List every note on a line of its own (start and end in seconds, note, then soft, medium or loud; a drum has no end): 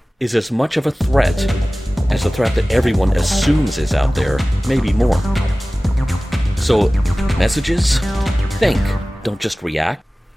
1.01 1.55 G1 loud
1.01 kick loud
1.01 closed hi-hat medium
1.01 shaker medium
1.13 1.20 G2 loud
1.13 closed hi-hat soft
1.13 shaker soft
1.25 1.32 F2 loud
1.25 open hi-hat medium
1.25 shaker medium
1.37 1.47 G3 medium
1.37 closed hi-hat soft
1.37 shaker soft
1.49 1.59 G2 medium
1.49 kick medium
1.49 snare loud
1.49 clap loud
1.49 closed hi-hat medium
1.49 shaker medium
1.61 1.65 G2 medium
1.61 closed hi-hat soft
1.61 shaker soft
1.73 open hi-hat medium
1.73 shaker medium
1.85 1.93 G1 medium
1.85 closed hi-hat soft
1.85 shaker soft
1.97 2.04 G1 loud
1.97 kick loud
1.97 closed hi-hat medium
1.97 shaker soft
1.97 shaker medium
2.10 2.16 C3 loud
2.10 closed hi-hat soft
2.10 shaker soft
2.21 2.28 F2 loud
2.21 clap soft
2.21 open hi-hat medium
2.21 shaker medium
2.34 closed hi-hat soft
2.34 shaker soft
2.46 kick loud
2.46 snare loud
2.46 clap loud
2.46 closed hi-hat medium
2.46 shaker medium
2.46 shaker soft
2.58 2.66 G2 medium
2.58 snare soft
2.58 closed hi-hat soft
2.58 shaker soft
2.70 2.77 G1 medium
2.70 2.86 D2 medium
2.70 open hi-hat loud
2.70 shaker medium
2.82 2.89 G2 medium
2.82 snare soft
2.82 closed hi-hat soft
2.82 shaker soft
2.94 3.48 G1 loud
2.94 kick loud
2.94 closed hi-hat medium
2.94 shaker medium
3.07 3.13 G2 loud
3.07 closed hi-hat soft
3.07 shaker soft
3.18 3.25 F2 medium
3.18 open hi-hat loud
3.18 shaker medium
3.31 3.40 G3 medium
3.31 clap soft
3.31 closed hi-hat soft
3.31 shaker soft
3.42 3.53 G2 medium
3.42 kick loud
3.42 snare loud
3.42 clap loud
3.42 closed hi-hat medium
3.42 shaker medium
3.55 3.59 G2 medium
3.55 closed hi-hat soft
3.55 shaker soft
3.67 open hi-hat medium
3.67 shaker medium
3.79 3.87 G1 medium
3.79 closed hi-hat soft
3.79 shaker soft
3.91 3.98 G1 medium
3.91 kick loud
3.91 closed hi-hat medium
3.91 shaker medium
4.03 4.11 G1 loud
4.03 4.10 C3 loud
4.03 closed hi-hat soft
4.03 shaker soft
4.15 4.22 F2 loud
4.15 open hi-hat loud
4.15 shaker medium
4.28 4.35 A#1 medium
4.28 closed hi-hat soft
4.28 shaker soft
4.39 kick loud
4.39 snare loud
4.39 clap loud
4.39 closed hi-hat medium
4.39 shaker medium
4.39 shaker soft
4.52 4.59 G2 medium
4.52 closed hi-hat soft
4.52 shaker soft
4.63 4.70 G1 medium
4.63 open hi-hat loud
4.63 shaker medium
4.76 4.84 G1 loud
4.76 4.83 G2 medium
4.76 closed hi-hat soft
4.76 shaker soft
4.88 5.42 G1 loud
4.88 kick loud
4.88 closed hi-hat medium
4.88 shaker soft
4.88 shaker medium
5.00 5.07 G2 loud
5.00 closed hi-hat soft
5.00 shaker soft
5.12 5.19 F2 loud
5.12 open hi-hat loud
5.12 shaker medium
5.24 5.34 G3 medium
5.24 closed hi-hat soft
5.24 shaker soft
5.36 5.46 G2 loud
5.36 kick loud
5.36 snare loud
5.36 clap loud
5.36 closed hi-hat medium
5.36 shaker medium
5.48 5.53 G2 medium
5.48 closed hi-hat soft
5.48 shaker soft
5.60 open hi-hat loud
5.60 shaker medium
5.60 shaker loud
5.72 5.80 G1 medium
5.72 closed hi-hat soft
5.72 shaker soft
5.84 5.91 G1 loud
5.84 kick loud
5.84 closed hi-hat medium
5.84 shaker medium
5.97 6.04 C3 loud
5.97 closed hi-hat soft
5.97 shaker soft
6.09 6.16 F2 loud
6.09 clap soft
6.09 open hi-hat loud
6.09 shaker medium
6.09 shaker loud
6.21 closed hi-hat soft
6.21 shaker soft
6.32 kick loud
6.32 snare loud
6.32 clap loud
6.32 closed hi-hat medium
6.32 shaker medium
6.45 6.53 G2 medium
6.45 snare soft
6.45 closed hi-hat soft
6.45 shaker soft
6.57 6.64 G1 medium
6.57 6.73 D2 loud
6.57 open hi-hat loud
6.57 shaker medium
6.57 shaker loud
6.70 6.76 G2 medium
6.70 snare soft
6.70 closed hi-hat soft
6.70 shaker soft
6.81 7.35 G1 loud
6.81 kick loud
6.81 closed hi-hat medium
6.81 shaker medium
6.94 7.00 G2 loud
6.94 closed hi-hat soft
6.94 shaker soft
7.05 7.12 F2 loud
7.05 open hi-hat loud
7.05 shaker medium
7.18 7.28 G3 medium
7.18 clap soft
7.18 closed hi-hat soft
7.18 shaker soft
7.30 7.40 G2 loud
7.30 kick loud
7.30 snare loud
7.30 clap loud
7.30 closed hi-hat medium
7.30 shaker medium
7.42 7.46 G2 medium
7.42 closed hi-hat soft
7.42 shaker soft
7.54 open hi-hat loud
7.54 shaker medium
7.66 7.74 G1 medium
7.66 closed hi-hat soft
7.66 shaker soft
7.78 7.85 G1 loud
7.78 kick loud
7.78 closed hi-hat medium
7.78 shaker medium
7.90 7.98 G1 loud
7.90 7.97 C3 loud
7.90 closed hi-hat soft
7.90 shaker soft
8.02 8.28 G3 medium
8.02 snare medium
8.02 open hi-hat loud
8.02 shaker medium
8.02 shaker loud
8.08 snare medium
8.08 shaker medium
8.15 8.22 A#1 medium
8.15 snare medium
8.15 closed hi-hat soft
8.15 shaker medium
8.15 shaker soft
8.21 snare medium
8.21 shaker medium
8.26 8.31 F2 medium
8.26 kick loud
8.26 snare loud
8.26 clap loud
8.26 closed hi-hat medium
8.26 shaker medium
8.39 8.46 G2 loud
8.39 8.45 G2 loud
8.39 closed hi-hat soft
8.39 shaker soft
8.51 8.58 G2 medium
8.51 open hi-hat loud
8.51 shaker medium
8.63 8.71 G1 loud
8.63 8.70 A#2 loud
8.63 closed hi-hat soft
8.63 shaker soft
8.75 8.97 G1 medium
8.75 8.97 G2 medium
8.75 snare loud
8.75 floor tom loud
8.75 open hi-hat medium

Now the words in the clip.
is as much of a threat as the threat that everyone assumes is out there, maybe more. So, messages? Think, don't just react.